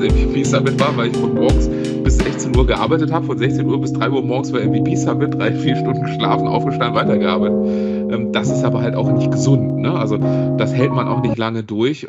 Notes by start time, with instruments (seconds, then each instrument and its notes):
Already playing: tine electric piano C3 D#3 A#3 D4 F4 G4 A#4
0.09 tine electric piano C4 A4, kick, closed hi-hat
0.45 tine electric piano C3 D#3 A#3, closed hi-hat
0.67 closed hi-hat
0.79 snare, closed hi-hat
1.14 tine electric piano A#3 G4, closed hi-hat
1.36 tine electric piano D#4 C5
1.49 kick, closed hi-hat
1.85 closed hi-hat
2.06 kick
2.19 snare, closed hi-hat
2.54 kick, closed hi-hat
2.76 closed hi-hat
2.87 tine electric piano C3 C4 D4 D#4 A#4
2.91 tine electric piano F5
3.44 tine electric piano C3 C4 D4 D#4 A#4
3.48 tine electric piano F5
4.63 tine electric piano C3 C4 D4 D#4 A#4
4.68 tine electric piano F5
5.65 tine electric piano D#3 C#4 F#4
5.69 tine electric piano F5
6.23 tine electric piano D#3 C#4 F#4
6.27 tine electric piano F5
7.04 tine electric piano G#3 F#4 A4
7.09 tine electric piano C5
7.40 tine electric piano G#3 F#4 A4
7.44 tine electric piano C5
8.45 tine electric piano C#3 C4 F4
8.49 tine electric piano D#5
9.02 tine electric piano C#3 C4 D#4
9.07 tine electric piano D#5
9.12 tine electric piano F4
10.20 tine electric piano C#3 C4 F4
10.25 tine electric piano D#5
10.81 tine electric piano C#6
10.91 tine electric piano A#5
11.13 tine electric piano G#5
11.25 tine electric piano B2 A3 D4
11.29 tine electric piano C#5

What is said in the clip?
MVP Summit war, weil ich von morgens bis 16 Uhr gearbeitet habe. Von 16 Uhr bis 3 Uhr morgens war MVP Summit, drei, vier Stunden geschlafen, aufgestanden, weitergearbeitet. Ähm, das ist aber halt auch nicht gesund. Ne? Also das hält man auch nicht lange durch.